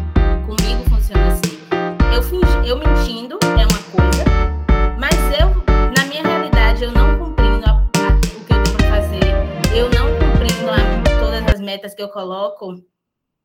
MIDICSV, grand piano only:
0, 0, Header, 1, 2, 480
1, 0, Start_track
1, 0, Tempo, 566038
1, 1696, Time_signature, 4, 2, 24, 8
1, 9771, End_track
2, 0, Start_track
2, 0, Title_t, "Grand piano"
2, 0, Program_c, 0, 0
2, 132, Note_on_c, 0, 53, 75
2, 135, Note_on_c, 0, 63, 73
2, 137, Note_on_c, 0, 67, 82
2, 252, Note_off_c, 0, 53, 0
2, 253, Note_off_c, 0, 63, 0
2, 254, Note_off_c, 0, 67, 0
2, 490, Note_on_c, 0, 53, 70
2, 493, Note_on_c, 0, 63, 65
2, 495, Note_on_c, 0, 67, 84
2, 611, Note_off_c, 0, 53, 0
2, 612, Note_off_c, 0, 63, 0
2, 613, Note_off_c, 0, 67, 0
2, 970, Note_on_c, 0, 53, 80
2, 972, Note_on_c, 0, 63, 68
2, 975, Note_on_c, 0, 67, 86
2, 1091, Note_off_c, 0, 53, 0
2, 1092, Note_off_c, 0, 63, 0
2, 1093, Note_off_c, 0, 67, 0
2, 1452, Note_on_c, 0, 53, 75
2, 1455, Note_on_c, 0, 63, 72
2, 1457, Note_on_c, 0, 67, 87
2, 1571, Note_off_c, 0, 53, 0
2, 1573, Note_off_c, 0, 63, 0
2, 1574, Note_off_c, 0, 67, 0
2, 1693, Note_on_c, 0, 53, 96
2, 1695, Note_on_c, 0, 62, 87
2, 1698, Note_on_c, 0, 70, 103
2, 1812, Note_off_c, 0, 53, 0
2, 1813, Note_off_c, 0, 62, 0
2, 1814, Note_off_c, 0, 70, 0
2, 2054, Note_on_c, 0, 53, 74
2, 2055, Note_on_c, 0, 62, 70
2, 2058, Note_on_c, 0, 70, 84
2, 2172, Note_off_c, 0, 53, 0
2, 2173, Note_off_c, 0, 62, 0
2, 2174, Note_off_c, 0, 70, 0
2, 2412, Note_on_c, 0, 53, 71
2, 2415, Note_on_c, 0, 62, 68
2, 2417, Note_on_c, 0, 70, 80
2, 2532, Note_off_c, 0, 53, 0
2, 2533, Note_off_c, 0, 62, 0
2, 2534, Note_off_c, 0, 70, 0
2, 2894, Note_on_c, 0, 53, 79
2, 2897, Note_on_c, 0, 62, 72
2, 2900, Note_on_c, 0, 70, 85
2, 3013, Note_off_c, 0, 53, 0
2, 3014, Note_off_c, 0, 62, 0
2, 3015, Note_off_c, 0, 70, 0
2, 3374, Note_on_c, 0, 53, 76
2, 3377, Note_on_c, 0, 62, 69
2, 3379, Note_on_c, 0, 70, 88
2, 3492, Note_off_c, 0, 53, 0
2, 3494, Note_off_c, 0, 62, 0
2, 3495, Note_off_c, 0, 70, 0
2, 3613, Note_on_c, 0, 54, 91
2, 3615, Note_on_c, 0, 62, 86
2, 3618, Note_on_c, 0, 69, 102
2, 3732, Note_off_c, 0, 54, 0
2, 3733, Note_off_c, 0, 62, 0
2, 3734, Note_off_c, 0, 69, 0
2, 3973, Note_on_c, 0, 54, 74
2, 3975, Note_on_c, 0, 62, 73
2, 3977, Note_on_c, 0, 69, 86
2, 4092, Note_off_c, 0, 54, 0
2, 4093, Note_off_c, 0, 62, 0
2, 4094, Note_off_c, 0, 69, 0
2, 4331, Note_on_c, 0, 54, 75
2, 4334, Note_on_c, 0, 62, 67
2, 4335, Note_on_c, 0, 69, 85
2, 4451, Note_off_c, 0, 54, 0
2, 4452, Note_off_c, 0, 62, 0
2, 4453, Note_off_c, 0, 69, 0
2, 4814, Note_on_c, 0, 54, 76
2, 4816, Note_on_c, 0, 62, 73
2, 4818, Note_on_c, 0, 69, 86
2, 4932, Note_off_c, 0, 54, 0
2, 4933, Note_off_c, 0, 62, 0
2, 4934, Note_off_c, 0, 69, 0
2, 5293, Note_on_c, 0, 54, 77
2, 5296, Note_on_c, 0, 62, 68
2, 5299, Note_on_c, 0, 69, 86
2, 5412, Note_off_c, 0, 54, 0
2, 5413, Note_off_c, 0, 62, 0
2, 5415, Note_off_c, 0, 69, 0
2, 5533, Note_on_c, 0, 55, 93
2, 5537, Note_on_c, 0, 62, 86
2, 5538, Note_on_c, 0, 70, 101
2, 5652, Note_off_c, 0, 55, 0
2, 5654, Note_off_c, 0, 62, 0
2, 5655, Note_off_c, 0, 70, 0
2, 5894, Note_on_c, 0, 55, 80
2, 5896, Note_on_c, 0, 62, 72
2, 5899, Note_on_c, 0, 70, 89
2, 6012, Note_off_c, 0, 55, 0
2, 6014, Note_off_c, 0, 62, 0
2, 6015, Note_off_c, 0, 70, 0
2, 6255, Note_on_c, 0, 55, 72
2, 6258, Note_on_c, 0, 62, 66
2, 6260, Note_on_c, 0, 70, 84
2, 6373, Note_off_c, 0, 55, 0
2, 6374, Note_off_c, 0, 62, 0
2, 6376, Note_off_c, 0, 70, 0
2, 6732, Note_on_c, 0, 55, 76
2, 6735, Note_on_c, 0, 62, 71
2, 6738, Note_on_c, 0, 70, 83
2, 6851, Note_off_c, 0, 55, 0
2, 6853, Note_off_c, 0, 62, 0
2, 6854, Note_off_c, 0, 70, 0
2, 7213, Note_on_c, 0, 55, 78
2, 7215, Note_on_c, 0, 62, 69
2, 7218, Note_on_c, 0, 70, 82
2, 7332, Note_off_c, 0, 55, 0
2, 7333, Note_off_c, 0, 62, 0
2, 7335, Note_off_c, 0, 70, 0
2, 7452, Note_on_c, 0, 53, 93
2, 7456, Note_on_c, 0, 63, 86
2, 7458, Note_on_c, 0, 67, 99
2, 7572, Note_off_c, 0, 53, 0
2, 7573, Note_off_c, 0, 63, 0
2, 7575, Note_off_c, 0, 67, 0
2, 7812, Note_on_c, 0, 53, 77
2, 7815, Note_on_c, 0, 63, 73
2, 7818, Note_on_c, 0, 67, 88
2, 7932, Note_off_c, 0, 53, 0
2, 7933, Note_off_c, 0, 63, 0
2, 7934, Note_off_c, 0, 67, 0
2, 8173, Note_on_c, 0, 53, 74
2, 8176, Note_on_c, 0, 63, 67
2, 8178, Note_on_c, 0, 67, 81
2, 8292, Note_off_c, 0, 53, 0
2, 8293, Note_off_c, 0, 63, 0
2, 8294, Note_off_c, 0, 67, 0
2, 8652, Note_on_c, 0, 53, 77
2, 8655, Note_on_c, 0, 63, 70
2, 8657, Note_on_c, 0, 67, 86
2, 8772, Note_off_c, 0, 53, 0
2, 8773, Note_off_c, 0, 63, 0
2, 8774, Note_off_c, 0, 67, 0
2, 9130, Note_on_c, 0, 53, 77
2, 9133, Note_on_c, 0, 63, 73
2, 9136, Note_on_c, 0, 67, 87
2, 9251, Note_off_c, 0, 53, 0
2, 9252, Note_off_c, 0, 63, 0
2, 9254, Note_off_c, 0, 67, 0
2, 9372, Note_on_c, 0, 53, 96
2, 9374, Note_on_c, 0, 62, 86
2, 9377, Note_on_c, 0, 70, 106
2, 9491, Note_off_c, 0, 53, 0
2, 9493, Note_off_c, 0, 62, 0
2, 9494, Note_off_c, 0, 70, 0
2, 9731, Note_on_c, 0, 53, 77
2, 9733, Note_on_c, 0, 62, 68
2, 9737, Note_on_c, 0, 70, 89
2, 9771, Note_off_c, 0, 53, 0
2, 9771, Note_off_c, 0, 62, 0
2, 9771, Note_off_c, 0, 70, 0
2, 9771, End_track
0, 0, End_of_file